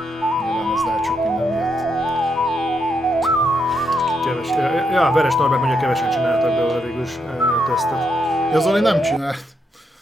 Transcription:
Already playing: E2 B2 E3
0.21 A5
0.31 B5
0.36 E3
0.42 G5
0.53 A5
0.64 B5
0.75 C#6
0.84 E2 A5
1.06 B5
1.17 E5
1.29 F#5
1.37 B2 D5
1.50 E5
1.61 F#5
1.71 G5
1.82 E5
1.88 E3 G5
1.94 F#5
2.03 A5
2.15 G5
2.36 E3 B5
2.48 A5
2.58 G5
2.68 F#5
2.80 A5
2.90 E2 G5
3.02 F#5
3.12 E5
3.24 E6
3.34 D6
3.40 B2
3.45 C#6
3.55 B5 C#6
3.77 D6
3.87 E3 C#6
3.97 B5
4.09 A5
4.19 B5
4.41 E3
4.48 F#5
4.69 G5
4.89 E2
5.10 A5
5.30 B5
5.39 B2
5.63 A5
5.73 G5
5.87 E3
6.05 F#5
6.16 E5
6.36 E3
6.85 E2
7.33 B2
7.40 E6
7.50 D6
7.59 C#6
7.70 B5
7.80 E3 A5
7.88 G5 A5
8.00 F#5
8.10 A5
8.20 G5
8.30 E3
8.50 F#5
8.61 E5
8.71 D5
8.79 E2 C#5
8.92 D5
9.02 E5
9.12 F#5

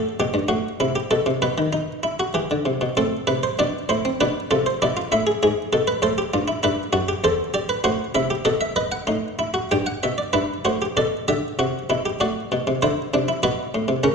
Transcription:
0.20 B2 G4
0.34 G2
0.48 A2 F#4
0.80 C3 E4
0.96 G4
1.11 B2 A4
1.26 C3
1.42 B2 B4
1.58 D#3
1.73 D#4
2.03 E4
2.20 F#4
2.34 E3 G4
2.51 D3
2.65 C3
2.81 B2
2.97 A2 C4 A4
3.27 C3 B4
3.43 C5
3.59 B2 D4 D5
3.89 A2 E4 C5
4.05 C4
4.21 B2 D4 B4
4.51 C3 F4 A4
4.66 C5
4.82 B2 E4 D5
4.97 F4
5.12 A2 E4 E5
5.27 G#4
5.43 G#2 G#4
5.73 B2 A4
5.88 B4
6.02 A2 A4 C5
6.18 G4
6.34 G2 F4
6.48 E4
6.63 G2 E4 B4
6.93 F#2 F#4
7.09 G4
7.24 E2 A4 C5
7.54 G4 D5
7.69 B4
7.84 A2 F#4 C5
8.15 C3 E4 E5
8.30 G4
8.45 B2 A4 D#5
8.61 E5
8.76 B4 D#5
8.92 F#5
9.07 A2 D#4
9.39 E4
9.54 F#4
9.71 G2 G4 G5
9.86 F#5
10.03 B2 E5
10.18 D5
10.33 G2 E4 B4
10.65 A2 F#4 C5
10.82 G4
10.97 B2 A4 D5
11.28 D3 G4 E5
11.59 C3 F#4
11.90 B2 E4
12.06 G4
12.20 A2 F#4 D5
12.52 B2
12.67 C3
12.82 D3 E4 C5
13.14 C3 D4
13.28 E4
13.43 B2 F#4 B4
13.74 A2
13.88 C3
14.03 C#3 C#4 A#4

